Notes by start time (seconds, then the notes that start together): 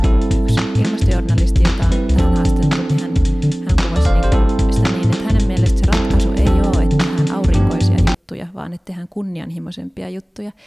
0.02 A1 G3 C4 E4 A4, kick, closed hi-hat
0.21 closed hi-hat
0.31 A2, kick, closed hi-hat
0.48 A2, closed hi-hat
0.58 A2, snare, clap, closed hi-hat
0.75 A2, closed hi-hat
0.85 snare, closed hi-hat
1.01 G2, kick, closed hi-hat
1.11 A2, closed hi-hat
1.29 A2, closed hi-hat
1.38 kick, closed hi-hat
1.56 A1, kick, closed hi-hat
1.65 E2, snare, clap, closed hi-hat
1.82 E2, kick, closed hi-hat
1.90 G3 C4 E4 B4, closed hi-hat
2.09 C2, closed hi-hat
2.17 D2 F3 C4 D4 A4, kick, closed hi-hat
2.36 closed hi-hat
2.45 D3, kick, closed hi-hat
2.63 D3, closed hi-hat
2.72 D3, snare, clap, closed hi-hat
2.89 D3, closed hi-hat
2.98 closed hi-hat
3.16 D2, kick, closed hi-hat
3.25 D3, closed hi-hat
3.42 D3, closed hi-hat
3.52 closed hi-hat
3.69 D2, kick, closed hi-hat
3.78 snare, clap, closed hi-hat
3.96 D2 A4 D5, closed hi-hat
4.05 F1 C5 F5, kick, closed hi-hat
4.23 G1 G4 C5, closed hi-hat
4.32 A1 G3 C4 E4 A4, kick, closed hi-hat
4.49 closed hi-hat
4.59 A2, kick, closed hi-hat
4.76 A2, closed hi-hat
4.85 A2, snare, clap, closed hi-hat
5.03 A2, closed hi-hat
5.13 snare, closed hi-hat
5.30 G2, kick, closed hi-hat
5.40 A2, closed hi-hat
5.57 A2, closed hi-hat
5.66 kick, closed hi-hat
5.83 A1, kick, closed hi-hat
5.93 E2 G3 C4 E4 A4, snare, clap, closed hi-hat
6.10 E2, kick, closed hi-hat
6.20 closed hi-hat
6.37 C2, closed hi-hat
6.45 D2 F3 C4 D4 A4, kick, closed hi-hat
6.64 closed hi-hat
6.73 D3, kick, closed hi-hat
6.91 D3, closed hi-hat
7.00 D3, snare, clap, closed hi-hat
7.18 D3, closed hi-hat
7.27 closed hi-hat
7.44 D2, kick, closed hi-hat
7.53 G2 F3 A3 D4 G4, closed hi-hat
7.60 B3
7.71 closed hi-hat
7.80 G2, closed hi-hat
7.98 G2, kick, closed hi-hat
8.07 G5, snare, clap, closed hi-hat